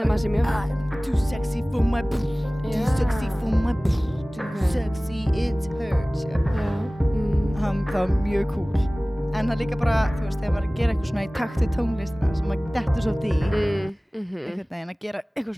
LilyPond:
<<
  \new Staff \with { instrumentName = "Grand piano" } { \time 4/4 \key g \minor \tempo 4 = 138 <bes bes'>4. <c' c''>8 <bes bes'>8 <g g'>8 <bes bes'>4 | <g g'>8 <bes bes'>8 <bes bes'>8 <c' c''>8 <bes bes'>8. <a a'>8. <g g'>8 | <c' c''>4. <d' d''>8 <c' c''>8 <g g'>8 <a a'>4 | <g g'>8 <bes bes'>8 <bes bes'>8 <c' c''>8 <bes bes'>8. <a a'>8. <g g'>8 |
<bes bes'>4. <c' c''>8 <bes bes'>8 <g g'>8 <bes bes'>4 | <g g'>8 <bes bes'>8 <bes bes'>8 <c' c''>8 <bes bes'>8. <a a'>8. <g g'>8 | <c' c''>4. <d' d''>8 <c' c''>8 <g g'>8 <a a'>4 | <g g'>8 <bes bes'>8 <bes bes'>8 <c' c''>8 <bes bes'>8. <a a'>8. <g g'>8 | }
  \new Staff \with { instrumentName = "Felt piano" } { \clef bass \time 4/4 \key g \minor d8 g8 d4 d8 d'4. | d8 g8 d4 d8 d'4. | ees8 g8 ees4 ees8 ees'4. | ees8 g8 ees4 ees8 ees'4. |
d8 g8 d4 d8 d'4. | d8 g8 d4 d8 d'4. | ees8 g8 ees4 ees8 ees'4. | ees8 g8 ees4 ees8 ees'4. | }
  \new Staff \with { instrumentName = "808-style bass" } { \clef bass \time 4/4 \key g \minor g,,8. g,,4.~ g,,16 g,,4 g,8 | g,,2~ g,,8 g,16 g,,4~ g,,16 | c,8 c16 c,8 c8 r8. c,4. | c,4 r8 c4 c,16 g,8. r8 |
g,,8. g,,4.~ g,,16 g,,4 g,8 | g,,2~ g,,8 g,16 g,,4~ g,,16 | c,8 c16 c,8 c8 r8. c,4. | c,4 r8 c4 c,16 g,8. r8 | }
  \new DrumStaff \with { instrumentName = "Drums" } \drummode { \time 4/4 <hh bd>8. <hh bd>16 hh8 hh8 <hc hh>8 <hh bd>8 r16 hh8. | <hh bd>8. hh16 hh8 hh8 hh8 <bd ss>16 <hh bd>16 hc8 hh16 hh16 | <hh bd>8. <hh bd>16 hh8 hh8 <hc hh>8 <hh bd>8 r16 hh8. | <hh bd>8. hh16 hh8 <hh bd>8 hh8 <bd ss>16 <hc hh bd>16 hc16 ss16 hho16 hh16 |
<hh bd>8. <hh bd>16 hh8 hh8 <hc hh>8 <hh bd>8 r16 hh8. | <hh bd>8. hh16 hh8 hh8 hh8 <bd ss>16 <hh bd>16 hc8 hh16 hh16 | <hh bd>8. <hh bd>16 hh8 hh8 <hc hh>8 <hh bd>8 r16 hh8. | <hh bd>8. hh16 hh8 <hh bd>8 hh8 <bd ss>16 <hc hh bd>16 hc16 ss16 hho16 hh16 | }
>>